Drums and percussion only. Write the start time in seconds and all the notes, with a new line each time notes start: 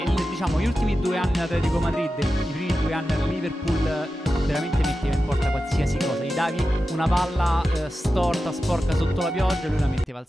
0.07 kick, closed hi-hat
0.18 snare, closed hi-hat
0.47 kick, snare, closed hi-hat
0.66 closed hi-hat
0.76 closed hi-hat
1.05 closed hi-hat
1.24 kick, closed hi-hat
1.35 snare, closed hi-hat
1.64 kick, open hi-hat
1.83 closed hi-hat
2.22 kick, snare, crash
2.70 kick, snare
3.09 kick, snare
3.68 kick, snare, crash
4.26 kick, closed hi-hat, crash, tambourine
4.55 closed hi-hat, tambourine
4.73 kick, closed hi-hat
4.84 snare, closed hi-hat, tambourine
5.13 kick, closed hi-hat
5.32 kick, closed hi-hat
5.42 kick, closed hi-hat, tambourine
5.71 kick, closed hi-hat, tambourine
5.90 closed hi-hat
6.01 snare, closed hi-hat, tambourine
6.30 open hi-hat, tambourine
6.48 closed hi-hat
6.59 kick, closed hi-hat, tambourine
6.88 closed hi-hat, tambourine
7.06 kick, closed hi-hat
7.17 snare, closed hi-hat, tambourine
7.46 closed hi-hat
7.65 kick, closed hi-hat
7.75 closed hi-hat, tambourine
8.05 kick, closed hi-hat, tambourine
8.23 closed hi-hat
8.34 snare, closed hi-hat, tambourine
8.63 open hi-hat, tambourine
8.82 closed hi-hat
8.92 kick, closed hi-hat, tambourine
9.21 closed hi-hat, tambourine
9.39 kick, closed hi-hat
9.50 snare, closed hi-hat, tambourine
9.79 kick, closed hi-hat
9.98 kick, closed hi-hat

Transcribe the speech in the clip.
Il- diciamo, gli ultimi due anni all'Atletico Madrid, il- i primi due anni al Liverpool, veramente metteva in porta qualsiasi cosa. Gli davi una palla eh, storta, sporca sotto la pioggia, e lui la metteva al